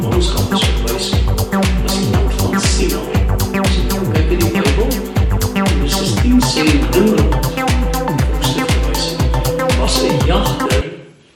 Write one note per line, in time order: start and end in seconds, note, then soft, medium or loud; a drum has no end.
0.00 0.10 G2 loud
0.00 6.13 G3 medium
0.00 6.13 B3 medium
0.00 6.13 F#4 medium
0.00 6.13 A4 medium
0.00 shaker soft
0.12 0.17 G2 loud
0.12 kick loud
0.12 tambourine medium
0.12 shaker soft
0.26 snare soft
0.26 shaker soft
0.37 0.45 G2 medium
0.37 open hi-hat loud
0.37 open hi-hat medium
0.37 shaker medium
0.51 0.58 G3 loud
0.51 shaker soft
0.62 kick loud
0.62 snare loud
0.62 clap loud
0.62 tambourine medium
0.62 shaker soft
0.76 closed hi-hat soft
0.76 shaker soft
0.88 open hi-hat loud
0.88 tambourine medium
0.88 shaker medium
1.02 shaker soft
1.13 1.21 G2 medium
1.13 kick loud
1.13 tambourine medium
1.13 shaker medium
1.27 1.33 G2 medium
1.27 shaker soft
1.38 1.43 G2 medium
1.38 open hi-hat loud
1.38 tambourine medium
1.38 shaker medium
1.52 1.65 G3 loud
1.52 snare soft
1.52 shaker soft
1.63 1.79 F#3 loud
1.63 kick loud
1.63 snare loud
1.63 clap loud
1.63 tambourine medium
1.63 shaker medium
1.77 1.81 G2 medium
1.77 shaker soft
1.88 2.04 G3 medium
1.88 open hi-hat loud
1.88 tambourine medium
1.88 shaker medium
2.03 2.12 G2 loud
2.03 open hi-hat medium
2.03 shaker soft
2.13 2.18 G2 loud
2.13 kick loud
2.13 tambourine medium
2.13 shaker medium
2.27 shaker soft
2.39 2.47 G2 medium
2.39 open hi-hat loud
2.39 tambourine medium
2.39 shaker medium
2.53 2.59 G3 loud
2.53 shaker soft
2.63 kick loud
2.63 snare loud
2.63 clap loud
2.63 tambourine medium
2.63 shaker soft
2.79 shaker soft
2.89 open hi-hat loud
2.89 tambourine medium
2.89 shaker loud
3.03 shaker soft
3.15 3.22 G2 medium
3.15 kick loud
3.15 tambourine medium
3.15 shaker medium
3.28 3.35 G2 medium
3.28 shaker soft
3.39 3.45 G2 medium
3.39 snare soft
3.39 open hi-hat loud
3.39 tambourine medium
3.39 shaker medium
3.54 3.67 G3 loud
3.54 shaker soft
3.65 3.81 F#3 loud
3.65 kick loud
3.65 snare loud
3.65 clap loud
3.65 tambourine medium
3.65 shaker medium
3.79 3.83 G2 medium
3.79 shaker soft
3.90 4.06 G3 medium
3.90 open hi-hat loud
3.90 tambourine medium
3.90 shaker medium
4.04 4.14 G2 loud
4.04 shaker soft
4.15 4.20 G2 loud
4.15 kick loud
4.15 tambourine medium
4.15 shaker soft
4.30 snare soft
4.30 shaker soft
4.41 4.48 G2 medium
4.41 open hi-hat loud
4.41 open hi-hat medium
4.41 shaker loud
4.55 4.61 G3 loud
4.55 shaker soft
4.65 kick loud
4.65 snare loud
4.65 clap loud
4.65 tambourine medium
4.65 shaker medium
4.80 closed hi-hat soft
4.80 shaker soft
4.91 open hi-hat loud
4.91 tambourine medium
4.91 shaker medium
5.05 shaker soft
5.16 5.24 G2 medium
5.16 kick loud
5.16 tambourine medium
5.16 shaker medium
5.30 5.37 G2 medium
5.30 shaker soft
5.41 5.46 G2 medium
5.41 open hi-hat loud
5.41 tambourine medium
5.41 shaker medium
5.55 5.68 G3 medium
5.55 snare soft
5.55 shaker soft
5.66 5.82 F#3 loud
5.66 kick loud
5.66 snare loud
5.66 clap loud
5.66 tambourine medium
5.66 shaker medium
5.81 5.85 G2 medium
5.81 shaker soft
5.92 6.07 G3 medium
5.92 open hi-hat loud
5.92 tambourine medium
5.92 shaker medium
6.06 6.15 G2 loud
6.06 open hi-hat medium
6.06 shaker soft
6.17 6.22 C3 loud
6.17 10.81 E3 medium
6.17 10.81 C4 medium
6.17 10.81 D4 medium
6.17 10.81 B4 medium
6.17 kick loud
6.17 closed hi-hat medium
6.17 tambourine medium
6.17 shaker soft
6.31 shaker soft
6.42 6.50 C3 medium
6.42 open hi-hat loud
6.42 tambourine medium
6.42 cowbell medium
6.42 shaker medium
6.57 6.63 C4 loud
6.57 closed hi-hat soft
6.57 shaker soft
6.67 kick loud
6.67 snare loud
6.67 clap loud
6.67 closed hi-hat medium
6.67 tambourine medium
6.67 shaker soft
6.82 closed hi-hat soft
6.82 shaker soft
6.93 open hi-hat loud
6.93 tambourine medium
6.93 cowbell soft
6.93 shaker medium
7.07 closed hi-hat soft
7.07 shaker soft
7.18 7.26 C3 medium
7.18 kick loud
7.18 closed hi-hat medium
7.18 tambourine medium
7.18 shaker soft
7.32 7.38 C3 medium
7.32 closed hi-hat soft
7.32 cowbell medium
7.32 shaker soft
7.43 7.48 C3 medium
7.43 snare soft
7.43 open hi-hat loud
7.43 tambourine medium
7.43 shaker medium
7.57 7.70 C4 loud
7.57 closed hi-hat soft
7.57 shaker soft
7.68 7.84 B3 loud
7.68 kick loud
7.68 snare loud
7.68 clap loud
7.68 closed hi-hat medium
7.68 tambourine medium
7.68 cowbell soft
7.68 shaker soft
7.81 7.86 C3 medium
7.81 shaker soft
7.93 8.09 C4 medium
7.93 open hi-hat loud
7.93 tambourine medium
7.93 shaker medium
8.08 8.17 C3 loud
8.08 cowbell medium
8.08 shaker soft
8.19 8.24 C3 loud
8.19 kick loud
8.19 closed hi-hat medium
8.19 tambourine medium
8.19 shaker soft
8.33 snare soft
8.33 shaker soft
8.43 8.52 C3 medium
8.43 open hi-hat medium
8.43 open hi-hat loud
8.43 cowbell medium
8.43 shaker medium
8.58 8.64 C4 loud
8.58 closed hi-hat medium
8.58 shaker soft
8.69 kick loud
8.69 snare loud
8.69 clap loud
8.69 closed hi-hat medium
8.69 tambourine medium
8.69 shaker soft
8.83 closed hi-hat soft
8.83 shaker soft
8.94 open hi-hat loud
8.94 tambourine medium
8.94 cowbell soft
8.94 shaker medium
9.08 closed hi-hat medium
9.08 shaker soft
9.20 9.27 C3 medium
9.20 kick loud
9.20 closed hi-hat medium
9.20 tambourine medium
9.20 shaker medium
9.33 9.40 C3 medium
9.33 closed hi-hat soft
9.33 cowbell medium
9.33 shaker soft
9.45 9.50 C3 medium
9.45 open hi-hat loud
9.45 tambourine medium
9.45 shaker medium
9.59 9.72 C4 loud
9.59 snare soft
9.59 closed hi-hat soft
9.59 shaker soft
9.70 9.86 B3 medium
9.70 kick loud
9.70 snare loud
9.70 clap loud
9.70 closed hi-hat medium
9.70 tambourine medium
9.70 cowbell soft
9.70 shaker soft
9.84 9.88 C3 medium
9.84 shaker soft
9.95 10.11 C4 medium
9.95 open hi-hat loud
9.95 tambourine medium
9.95 shaker medium
10.09 10.19 C3 loud
10.09 open hi-hat medium
10.09 cowbell medium
10.09 shaker soft
10.20 10.25 C3 loud
10.20 kick loud
10.20 closed hi-hat medium
10.20 tambourine medium
10.20 shaker soft
10.34 shaker soft
10.46 10.54 C3 medium
10.46 open hi-hat loud
10.46 tambourine medium
10.46 cowbell medium
10.46 shaker medium
10.60 10.66 C4 loud
10.60 closed hi-hat medium
10.60 shaker soft
10.70 kick loud
10.70 snare loud
10.70 clap loud
10.70 closed hi-hat medium
10.70 tambourine medium
10.70 shaker medium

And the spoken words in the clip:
ballingskap is verwys, as die land van Sinar. As jy nou gaan kyk in die Bybel, Genesis 10 sê Nimrod, die vroegste verwysing, was 'n jagter